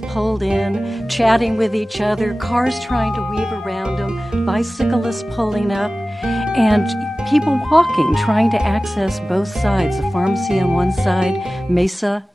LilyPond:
<<
  \new Staff \with { instrumentName = "Glockenspiel" } { \time 5/4 \key c \minor \tempo 4 = 126 r1 r4 | r4 ees'''2 r2 | r2. g'''2 | r1 r4 |
r1 r4 | }
  \new Staff \with { instrumentName = "Flute" } { \time 5/4 \key c \minor r4 f''8 d''8 ees''16 d''8. c''4 ees''4 | f''4 aes''4 g''8 f''4. r4 | d''8 ees''4. f''4 g''4 g''4 | aes''4 c'''4 bes''8 aes''4 r8 ees''4 |
f''8 f''16 g''16 aes''16 g''8. f''16 g''8. g''4. r8 | }
  \new Staff \with { instrumentName = "Nylon-string guitar" } { \time 5/4 \key c \minor c'4 g'8 bes4 g'8 c'4 g'8 bes8 | c'8 aes'4 c'8 aes'4 c'8 f'8 bes4 | bes8 g'4 bes8 g'4 bes8 g'8 bes4 | c'8 aes'4 c'8 aes'4 c'8 aes'8 c'4 |
c'8 g'4 bes8 g'4 c'8 g'8 c'4 | }
  \new Staff \with { instrumentName = "Upright bass" } { \clef bass \time 5/4 \key c \minor c,4 g,4 c,4 g,4 c,4 | f,4 c,4 f,4 c,4 f,4 | g,4 bes,,4 g,4 bes,,4 g,4 | aes,4 ees,4 aes,4 ees,4 aes,4 |
c,4 g,4 c,4 g,4 c,4 | }
>>